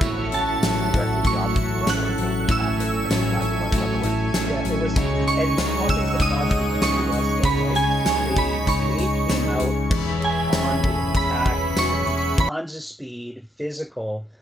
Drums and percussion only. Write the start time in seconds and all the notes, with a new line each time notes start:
0.01 kick, closed hi-hat
0.32 closed hi-hat
0.63 snare, closed hi-hat, tambourine
0.94 kick, closed hi-hat
1.25 kick, closed hi-hat
1.56 kick, closed hi-hat
1.87 snare, closed hi-hat, tambourine
2.18 closed hi-hat
2.49 kick, closed hi-hat
2.80 closed hi-hat
3.10 snare, closed hi-hat, tambourine
3.42 closed hi-hat
3.72 kick, closed hi-hat
4.03 closed hi-hat
4.34 snare, closed hi-hat, tambourine
4.65 closed hi-hat
4.96 kick, closed hi-hat
5.27 closed hi-hat
5.58 snare, closed hi-hat, tambourine
5.89 kick, closed hi-hat
6.20 kick, closed hi-hat
6.51 kick, closed hi-hat
6.82 snare, closed hi-hat, tambourine
7.12 closed hi-hat
7.44 kick, closed hi-hat
7.75 closed hi-hat
8.05 snare, closed hi-hat, tambourine
8.37 kick, closed hi-hat
8.67 kick, closed hi-hat
8.98 closed hi-hat
9.29 snare, closed hi-hat, tambourine
9.59 closed hi-hat
9.91 kick, crash
10.22 ride
10.52 snare, ride, tambourine
10.84 kick, ride
11.15 kick, ride
11.46 kick, ride
11.77 snare, ride, tambourine
12.07 ride
12.38 kick, ride